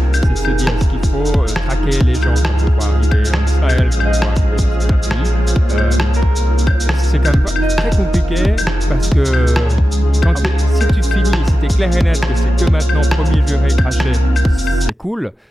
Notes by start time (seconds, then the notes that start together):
Already playing: C2 C4 D#4 F4 A#4 F5
0.14 claves, shaker
0.22 F1 F4 G#4, kick
0.36 shaker
0.45 claves
0.59 shaker
0.67 cross-stick
0.81 kick, shaker
1.03 kick, shaker
1.25 shaker
1.34 kick
1.48 shaker
1.56 cross-stick
1.70 shaker
1.92 shaker
2.01 C#2 C#4 C5 D#5 F5, kick
2.14 shaker
2.23 claves
2.36 shaker
2.45 cross-stick
2.58 shaker
2.67 kick
2.81 shaker
3.03 shaker
3.11 kick, claves
3.25 shaker
3.34 cross-stick
3.47 shaker
3.69 claves, shaker
3.78 A#1 A#3 F4 C5 C#5, kick
3.92 shaker
4.00 claves
4.05 D#5
4.14 shaker
4.22 cross-stick
4.36 kick, shaker
4.58 kick, shaker
4.80 shaker
4.89 kick
5.03 shaker
5.11 cross-stick
5.25 shaker
5.47 shaker
5.56 C2 C4 D#4 A#4, kick
5.69 shaker
5.78 claves
5.91 shaker
6.00 cross-stick
6.14 A#4, shaker
6.23 kick
6.36 shaker
6.58 shaker
6.67 kick, claves
6.80 shaker
6.89 cross-stick
7.03 shaker
7.25 claves, shaker
7.33 F1 F4 G#4, kick
7.47 shaker
7.56 claves
7.62 D#5
7.70 shaker
7.78 cross-stick, claves
7.92 kick, shaker
8.14 kick, shaker
8.36 shaker
8.45 kick
8.58 claves, shaker
8.67 cross-stick
8.81 shaker
9.03 shaker
9.10 C#2 C#4 F4 D#5 F5 C6, kick
9.25 shaker
9.33 claves
9.47 shaker
9.56 cross-stick
9.61 C#5
9.70 shaker
9.78 kick
9.92 shaker
10.14 shaker
10.22 kick, claves
10.36 shaker
10.45 cross-stick
10.58 shaker
10.81 A#4, claves, shaker
10.89 A#1 A#3 F4 C5 C#5, kick
11.03 shaker
11.11 claves
11.25 shaker
11.33 cross-stick
11.47 kick, shaker
11.70 kick, shaker
11.92 shaker
12.01 kick
12.14 shaker
12.23 cross-stick
12.36 shaker
12.58 shaker
12.67 C2 C4 D#4 A#4, kick
12.80 shaker
12.89 claves
13.03 shaker
13.11 cross-stick
13.25 shaker
13.34 kick
13.47 shaker
13.69 shaker
13.78 kick, claves
13.92 shaker
14.00 cross-stick
14.14 shaker
14.36 claves, shaker
14.45 F1 F4 G#4, kick
14.58 shaker
14.67 claves
14.81 shaker